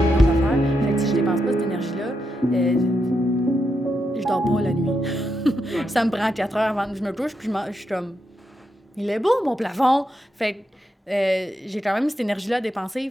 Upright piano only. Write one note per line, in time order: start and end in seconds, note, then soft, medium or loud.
0.00 0.46 C#3 medium
0.00 0.47 G#3 medium
0.00 0.19 E4 medium
0.00 0.49 G#4 medium
0.19 0.50 E4 medium
0.50 2.37 C#3 medium
0.81 2.04 G#3 soft
1.13 2.37 E4 soft
1.44 2.38 G#4 soft
2.42 4.61 B2 medium
2.75 4.20 F#3 soft
3.11 4.61 B3 soft
3.47 4.61 C#4 soft
3.85 4.21 C#5 soft
4.25 4.63 G#5 soft
4.44 9.10 C#2 soft
4.52 9.18 G#2 soft
4.61 9.27 C#3 soft
4.69 9.36 G#3 soft
4.78 9.44 E4 soft
4.87 9.53 C#5 soft